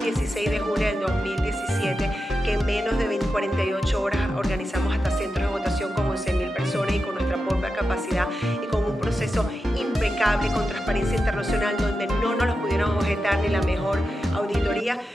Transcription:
Already playing: F5
0.00 A#3 D4 F4 A#4, clap
0.16 G1 C4, kick
0.46 G1 A#3 D4 G4 A#4 D5, kick
0.61 D#4
0.77 G1 D4, snare
0.92 D4
1.07 G2 A#3 D4 G4 A#4 F5, kick
1.23 C4
1.38 G1 D4, kick
1.53 C4
1.69 G2 A#3 D4 G4 A#4 G5
1.84 mid tom
1.99 G1 D#4, snare
2.15 D4
2.30 F1 C4 F4 G4 C5 G5
2.45 G4
2.60 C4 F5, kick
2.91 F1 C4 D4 F4 G4 C5
3.06 D#4
3.21 F1 D4, snare
3.37 D4
3.52 F2 C4 F4 G4 C5
3.68 C4
3.83 F1 D4, kick
3.98 C4
4.13 F2 C4 D4 F4 G4 C5, kick
4.29 mid tom
4.44 F1 D#4, snare
4.59 D4
4.75 C2 C4 D#4 G4 C5
4.90 G4
5.05 C4 D#5, kick
5.36 C2 C4 D4 D#4 G4 C5 F5, kick
5.51 D#4
5.66 C2 D4, snare
5.82 D4
5.97 C3 C4 D#4 G4 C5 D#5, kick
6.12 C4
6.28 C2 D4 D#5, kick
6.43 C4
6.58 C3 C4 D4 D#4 G4 C5 D5
6.74 mid tom
6.89 C2 D#4, snare
7.04 D4
7.20 C2 C4 D#4 G4 C5
7.35 C4 D#4 G4 A#4
7.50 A#1 C4 C5, kick
7.81 A#1 A#3 D4 F4 A#4
7.96 D#4
8.11 A#1 D4 D5, snare
8.27 D4
8.42 A#2 A#3 D4 F4 A#4
8.57 C4
8.73 A#1 D4, kick
8.88 C4, mid tom
9.03 A#2 A#3 D4 F4 A#4, kick, mid tom
9.19 mid tom
9.34 A#1 D#4, snare
9.49 D4
9.65 A#1 A#3 C4 D4 F4 A#4
9.80 A#3 D4 F4 G4 A#4
9.95 F1 A3 C4 D4 F4 F5, kick, closed hi-hat, crash
10.11 C4
10.26 F1 A3 C4 F4 A4, closed hi-hat
10.41 F1 A3 C4 D#4 F4 A4 F5, mid tom
10.56 F1 F4, snare, closed hi-hat
10.87 F1 A3 C4 F4 A4 G5, closed hi-hat
11.02 F1 A3 C4 F4 A4, mid tom
11.17 F1 F4, kick, closed hi-hat
11.33 F4, mid tom
11.48 F1 A3 C4 D#4 F4 A4 F5, closed hi-hat
11.64 C4
11.79 A1 C4, snare, closed hi-hat
12.09 G1 A3 C4 F4 A4 C5, closed hi-hat
12.25 A3 C4 D4 F4 A4
12.40 D#2 D#3 D4 D#4 G4 A#4, closed hi-hat
12.55 C4
12.71 D#2 A#3 D#4 G4 A#4, closed hi-hat
12.86 D#2 A#3 D4 D#4 G4 A#4 D5, mid tom
13.01 D#2 D#4, snare, closed hi-hat
13.32 D#2 A#3 D#4 G4 A#4 D#5, closed hi-hat
13.47 D#2 A#3 D#4 G4 A4, mid tom
13.62 D#2 D#4, kick, closed hi-hat
13.73 D5
13.78 D#4, mid tom
13.93 D#2 A#3 D4 D#4 G4 A4, closed hi-hat
14.08 C4
14.24 F2 C4, snare, closed hi-hat
14.54 D#2 A#3 C4 D#4 G4 A#4 F5, kick, closed hi-hat
14.70 A#3 D4 D#4 G4 A#4

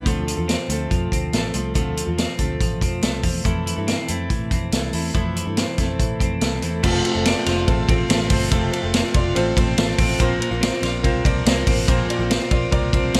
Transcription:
Already playing: D4
0.05 D2 D3 F3 A3 C4 F4 A4, kick, closed hi-hat
0.27 F3, closed hi-hat
0.37 E2 C4 F4 A4
0.48 C4, snare, closed hi-hat
0.68 D2 A3 C4 F4 A4, closed hi-hat
0.90 F2 F3, kick, closed hi-hat
1.12 D2 C4, kick, closed hi-hat
1.33 A1 A3 C4 F4 A4, snare, closed hi-hat
1.54 C2 F3 A3 C4 F4 A4, closed hi-hat
1.74 D2 D3 F3 A3 C4 F4 A4, kick, closed hi-hat
1.97 F3, closed hi-hat
2.06 E2 C4 F4 A4
2.18 C4, snare, closed hi-hat
2.38 D2 A3 C4 F4 A4, kick, closed hi-hat
2.60 A1 F3, kick, closed hi-hat
2.81 F2 C4, kick, closed hi-hat
3.01 C2 A3 C4 F4 A4, snare, closed hi-hat
3.23 E2 F3 A3 C4 F4 A4, kick, open hi-hat
3.44 F2 E3 F3 A3 C4 E4 A4, kick, closed hi-hat
3.66 E3, closed hi-hat
3.76 G2 C4 E4 A4
3.87 C4, snare, closed hi-hat
4.08 F2 A3 C4 E4 A4, closed hi-hat
4.29 A2 E3, kick, closed hi-hat
4.51 F2 C4, kick, closed hi-hat
4.71 C2 A3 C4 E4 A4, snare, closed hi-hat
4.93 E2 E3 A3 C4 E4 A4, open hi-hat
5.14 F2 E3 F3 A3 C4 E4 A4, kick, closed hi-hat
5.36 E3, closed hi-hat
5.45 G2 C4 E4 A4
5.57 C4, snare, closed hi-hat
5.78 F2 A3 C4 E4 A4, kick, snare, closed hi-hat
5.99 A2 E3, kick, closed hi-hat
6.20 F2 C4, kick, closed hi-hat
6.41 C2 A3 C4 E4 A4, snare, closed hi-hat
6.62 E2 E3 A3 C4 E4 A4, closed hi-hat
6.83 F1 F2 C3 F3 A3 C4 F4 A4 C5, kick, crash
7.04 A3 C4 F4 A4 C5, ride
7.15 F1 F3 A3 C4 F4
7.25 C4 F4 A4 D5, snare, ride
7.36 F3 A3 C4 F4
7.46 F1 C4 F4 A4 C5, snare, ride
7.67 A1 A3 C4 F4 A4 C5, kick, ride
7.88 A1 F3 A3 C4 F4 A4 C5, kick, ride
8.08 A1 F3 A3 C4 F4 A4 C5, snare, ride
8.30 G1 F3 A3 C4 F4 A4 C5, kick, open hi-hat, ride
8.51 F1 F2 C3 F3 A3 C4 F4 A4 C5, kick, hi-hat pedal, ride
8.72 A3 C4 F4 A4 C5, ride
8.82 F1 F3 A3 C4 F4
8.93 C4 F4 A4 C5, snare, ride
9.04 F3 A3 C4 F4
9.14 F1 C4 F4 A4 D5, kick, ride
9.35 A1 A3 C4 F4 A4 C5, ride
9.56 A1 F3 A3 C4 F4 A4 C5, kick, ride
9.77 A1 F3 A3 C4 F4 A4 C5, snare, ride
9.98 A1 F3 A3 C4 F4 A4 C5, kick, open hi-hat, ride
10.19 A#1 A#2 F3 A#3 C4 F4 A#4 C5, kick, hi-hat pedal, ride
10.40 A#3 C4 F4 A#4 C5, ride
10.51 A#1 A#3 C4 F4
10.61 C4 F4 A#4 C5, snare, ride
10.72 A#3 C4 F4
10.82 A#1 C4 F4 A#4 D5, snare, ride
11.03 C2 A#3 C4 F4 A#4 C5, kick, ride
11.24 C2 F3 A#3 C4 F4 A#4 D5, kick, ride
11.45 C2 F3 A#3 C4 F4 A#4 C5, snare, ride
11.66 A1 F3 A#3 C4 F4 A#4 C5, kick, open hi-hat, ride
11.87 A#1 A#2 F3 A#3 C4 F4 A#4 C5, kick, hi-hat pedal, ride
12.08 A#3 C4 F4 A#4 D5, ride
12.19 A#1 A#3 C4 F4
12.30 C4 F4 A#4 C5, snare, ride
12.40 A#3 C4 F4
12.50 A#1 C4 F4 A#4 D5, kick, ride
12.71 C2 A#3 C4 F4 A#4 D5, kick, ride
12.92 C2 F3 A#3 C4 F4 A#4 C5, kick, ride
13.14 C2 F3 A#3 C4 F4 A#4 C5, snare, ride

